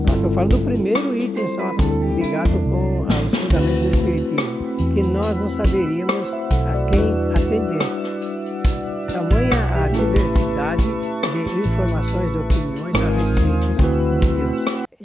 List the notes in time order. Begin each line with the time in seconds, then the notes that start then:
Already playing: A#4
0.05 G1 G3 C4 E4, kick
0.09 F4 A4, closed hi-hat
0.51 kick, closed hi-hat
0.75 closed hi-hat
0.95 cross-stick, closed hi-hat
1.19 cross-stick
1.36 C5, closed hi-hat
1.59 B4
1.77 D2 G3 C4 A4, kick, closed hi-hat
1.81 D4 E4 G#4
1.91 A4
2.02 G4
2.21 E4, muted fingered electric bass stroke, closed hi-hat
2.45 E2 D4, kick
2.66 C2
3.08 A1, snare
3.33 snare
3.49 D2 A3 C4 F#5 B5 E6, kick, crash
3.53 E4 F4 B4
3.61 F#4
3.93 kick, closed hi-hat
4.17 closed hi-hat
4.38 cross-stick, closed hi-hat
4.60 muted fingered electric bass stroke
4.78 E2, closed hi-hat
5.03 closed hi-hat
5.22 closed hi-hat
5.64 kick, closed hi-hat
6.09 E4 C5, cross-stick, closed hi-hat
6.33 E5
6.50 B1 A4 F#5, kick, cross-stick, closed hi-hat
6.74 F#4 D5, closed hi-hat
6.91 E2 G3 D4 D5 E5, kick, closed hi-hat
6.95 E4 F#4 B4
7.36 kick, closed hi-hat
7.80 cross-stick, closed hi-hat
8.04 cross-stick
8.21 closed hi-hat
8.46 closed hi-hat
8.65 kick, closed hi-hat
9.08 D4, muted fingered electric bass stroke, closed hi-hat
9.31 A1 E4, kick
9.51 B1 F#4, cross-stick, closed hi-hat
9.75 G4
9.91 A1 A3 C#4 E4 A4 B4 A5 C#6, cross-stick, closed hi-hat
9.97 G4 B4
10.16 B4, kick, cross-stick
10.36 kick, closed hi-hat
10.79 kick, closed hi-hat
11.03 closed hi-hat
11.23 cross-stick, closed hi-hat
11.46 muted fingered electric bass stroke, cross-stick
11.64 A1, closed hi-hat
11.88 closed hi-hat
12.08 closed hi-hat
12.50 kick, closed hi-hat
12.76 closed hi-hat
12.93 G#1 G#3 C4 D#4 F4 A#4 C5 F5 G#5 D#6, cross-stick, closed hi-hat
13.18 cross-stick
13.37 D#2, kick, closed hi-hat
13.61 cross-stick, closed hi-hat
13.77 D2 A3 C4 E4 F#5 B5 E6, kick, closed hi-hat
13.82 F#4 B4
14.22 kick, closed hi-hat
14.67 cross-stick, closed hi-hat